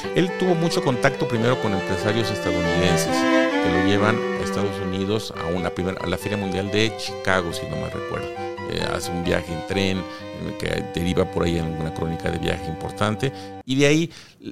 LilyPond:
<<
  \new Staff \with { instrumentName = "Violin" } { \time 3/4 \key g \major \tempo 4 = 135 g''4 d''4 e''4 | f''8 g''8 a''8 a''4. | g''4 g''8 e''8 fis''4 | d''2~ d''8 r8 |
d''8 fis''8 g''8 b''8 a''8 g''8 | e''8 fis''8 g''8 d''8 e''4 | d''8 f''8 g''8 b''8 a''8 g''8 | ees''8 fis''8 g''8 d''8 ees''4 |
g''2.~ | g''2. | }
  \new Staff \with { instrumentName = "Violin" } { \time 3/4 \key g \major b'2. | d''2 d''4~ | d''4 c''4 b'4 | b'2~ b'8 r8 |
b'8 b'8 b'8 b'8 b'8 b'8 | c''8 c''8 c''8 c''8 c''8 c''8 | b'8 b'8 b'8 b'8 b'8 b'8 | c''8 c''8 c''8 c''8 c''8 c''8 |
b'2.~ | b'2. | }
  \new Staff \with { instrumentName = "Viola" } { \time 3/4 \key g \major g2. | f2. | e4 c'4 d'4 | g2~ g8 r8 |
g'8 g'8 g'8 g'8 g'8 g'8 | g'8 g'8 g'8 g'8 g'8 g'8 | f'8 f'8 f'8 f'8 f'8 f'8 | ees'8 ees'8 ees'8 ees'8 ees'8 ees'8 |
d'2.~ | d'2. | }
  \new Staff \with { instrumentName = "Cello" } { \clef bass \time 3/4 \key g \major g'8 a'8 g'8 fis'8 g'8 b'8 | a'4. g'8 g'8 d'8 | a'8 g'8 e'4 d'8 fis'8 | fis'4 g'4. r8 |
g,8 g,8 g,8 g,8 g,8 g,8 | g,8 g,8 g,8 g,8 g,8 g,8 | g,8 g,8 g,8 g,8 g,8 g,8 | g,8 g,8 g,8 g,8 g,8 g,8 |
g,2.~ | g,2. | }
>>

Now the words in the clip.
Él tuvo mucho contacto primero con empresarios estadounidenses que lo llevan a Estados Unidos a una primera, a la Feria Mundial de Chicago, si no me recuerdo. Eh, hace un viaje en tren eh, que deriva por ahí en una crónica de viaje importante. Y de ahí